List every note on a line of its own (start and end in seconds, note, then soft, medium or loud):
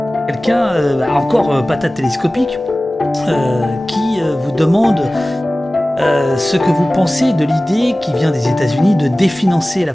0.00 1.03 D3 medium
0.00 1.09 A3 soft
0.00 0.13 E5 soft
0.00 0.14 F5 soft
0.00 1.07 A5 medium
0.14 0.63 F5 soft
0.45 0.95 C5 soft
0.76 1.07 A4 soft
1.07 2.95 D3 soft
1.07 1.58 A5 medium
1.38 1.89 A3 soft
1.38 1.89 G5 soft
1.71 2.03 F5 soft
2.03 2.55 G5 soft
2.35 2.87 B4 soft
2.68 3.00 A4 soft
3.00 4.79 D3 soft
3.00 3.49 G5 soft
3.31 3.80 A3 soft
3.31 3.81 A5 soft
3.62 3.93 G5 soft
3.93 4.41 A5 soft
4.23 4.71 C5 soft
4.55 4.84 G4 soft
4.83 6.56 D3 soft
4.83 5.30 G5 medium
5.14 5.60 B3 soft
5.14 5.60 E5 soft
5.42 5.71 D5 soft
5.73 6.19 E5 medium
6.01 6.48 B4 medium
6.01 6.56 B5 soft
6.01 6.58 G6 soft
6.30 6.60 G4 soft
6.60 8.42 D3 medium
6.60 7.08 A5 medium
6.89 7.38 C4 soft
6.89 7.39 F5 soft
7.21 7.51 E5 soft
7.50 8.00 F5 soft
7.81 8.32 C5 soft
8.14 8.46 A4 soft
8.45 9.86 D3 soft
8.45 8.98 A5 soft
8.78 9.32 B3 soft
8.78 9.32 G5 soft
9.13 9.46 F5 soft
9.47 9.86 G5 soft
9.81 9.86 B4 soft